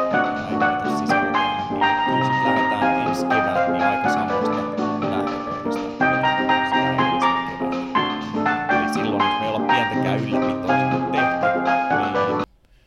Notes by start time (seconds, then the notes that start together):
Already playing: C5 D#5
0.10 D2 A3 D4 D5 F#5, kick, closed hi-hat, shaker
0.14 F#4
0.24 cross-stick
0.36 A1, closed hi-hat, shaker
0.49 A3 D4 F#4, closed hi-hat
0.60 D5 F#5, kick, cross-stick, closed hi-hat, shaker
0.84 D2 A3 D4 F#4, closed hi-hat, shaker
0.98 closed hi-hat
1.08 G1 A#3 D4 G4 D5 G5, kick, cross-stick, closed hi-hat, shaker
1.21 A#3 D4 G4
1.33 G#5 C6, cross-stick, closed hi-hat, shaker
1.47 closed hi-hat
1.58 kick, closed hi-hat, shaker
1.70 A#3 D4 G4
1.81 G5 A#5, cross-stick, closed hi-hat, shaker
1.90 A#5
1.96 A#5, closed hi-hat, shaker
2.05 C2 C4 D#4 G4 A#5, kick, closed hi-hat, shaker
2.13 A#5
2.21 A#5, cross-stick
2.30 G2 A#5, closed hi-hat, shaker
2.37 A#5
2.44 C4 D#4 G4 A#5, closed hi-hat
2.50 A#5
2.56 A#5, kick, cross-stick, closed hi-hat, shaker
2.65 A#5
2.80 E2 C4 D#4 G4 F5 G#5, closed hi-hat
2.94 closed hi-hat
3.05 F2 C4 F4 G#4, kick, cross-stick, closed hi-hat, shaker
3.18 C4 F4 G#4
3.30 D#5 G5, cross-stick, closed hi-hat, shaker
3.43 closed hi-hat
3.55 C5 F5, kick, closed hi-hat, shaker
3.67 C4 F4 G#4
3.79 F5 G#5, cross-stick, closed hi-hat, shaker
3.92 closed hi-hat, shaker
4.04 D2 A3 D4 F#4 D5 F#5, kick, closed hi-hat, shaker
4.17 cross-stick
4.28 A1 B4 D5, closed hi-hat, shaker
4.37 D5, closed hi-hat
4.41 A3 D4 A4 D5
4.50 D5, kick, cross-stick, closed hi-hat, shaker
4.58 D5
4.68 D5
4.73 D5
4.77 A1 A3 D4 F#4, closed hi-hat, shaker
4.82 D5
4.89 D5, closed hi-hat
4.96 D5
5.02 G1 A#3 D4 G4 D5, kick, cross-stick, closed hi-hat, shaker
5.10 D5
5.15 A#3 D4 G4 D5
5.26 D5, cross-stick, closed hi-hat, shaker
5.32 D5
5.40 D5, closed hi-hat
5.47 D5, closed hi-hat
5.51 D5, kick, shaker
5.65 A#3 D4 A#4
5.75 cross-stick, closed hi-hat, shaker
5.89 closed hi-hat
5.99 C2 C4 D#4 G4 D#5 G5, kick, closed hi-hat, shaker
6.13 cross-stick
6.23 G2 G5 A#5, closed hi-hat, shaker
6.37 C4 D#4 G4, closed hi-hat
6.49 G5 A#5, kick, cross-stick, closed hi-hat, shaker
6.72 C2 C4 D#4 G5 A#5, closed hi-hat, shaker
6.76 G4
6.86 closed hi-hat
6.98 F2 C4 F4 G#4 G#5 C6, kick, cross-stick, closed hi-hat, shaker
7.11 C4 F4 G#4
7.22 A#5 D6, cross-stick, closed hi-hat, shaker
7.36 closed hi-hat
7.47 kick, closed hi-hat, shaker
7.60 C4 F4 G#4
7.72 cross-stick, closed hi-hat, shaker
7.86 closed hi-hat
7.95 D2 A3 D4 F#4 A5 C6, kick, closed hi-hat, shaker
8.10 cross-stick
8.21 A1, closed hi-hat, shaker
8.34 A3 D4 A4, closed hi-hat
8.46 F#5 A5, kick, cross-stick, closed hi-hat, shaker
8.69 D2 A3 D4 F#4 D5 G5, closed hi-hat, shaker
8.83 closed hi-hat
8.95 G1 A#3 D4 G4, kick, cross-stick, closed hi-hat, shaker
9.08 A#3 D4 G4
9.20 G#5 C6, cross-stick, closed hi-hat, shaker
9.33 closed hi-hat
9.44 kick, closed hi-hat, shaker
9.58 A#3 D4 G4
9.69 G5 A#5, cross-stick, closed hi-hat, shaker
9.82 closed hi-hat
9.93 C2 C4 D#4 G4, kick, closed hi-hat, shaker
10.06 cross-stick
10.17 G2, closed hi-hat, shaker
10.31 C4 D#4 G4, closed hi-hat
10.42 kick, cross-stick, closed hi-hat, shaker
10.65 C2 C4 D#4 G4 F5 G#5, closed hi-hat, shaker
10.80 closed hi-hat
10.91 F2 C4 F4 G#4, kick, cross-stick, closed hi-hat, shaker
11.05 C4 F4 G#4
11.15 D#5 G5, cross-stick, closed hi-hat, shaker
11.29 closed hi-hat
11.41 C5 F5, kick, closed hi-hat, shaker
11.54 C4 F4 G#4
11.65 F5 G#5, cross-stick, closed hi-hat, shaker
11.79 closed hi-hat
11.90 D2 D4 F#4 A4 D5 F#5, kick, closed hi-hat, shaker
12.03 cross-stick
12.15 A1 B4 D5, closed hi-hat, shaker
12.28 D4 F#4 A4, closed hi-hat
12.39 kick, cross-stick, closed hi-hat, shaker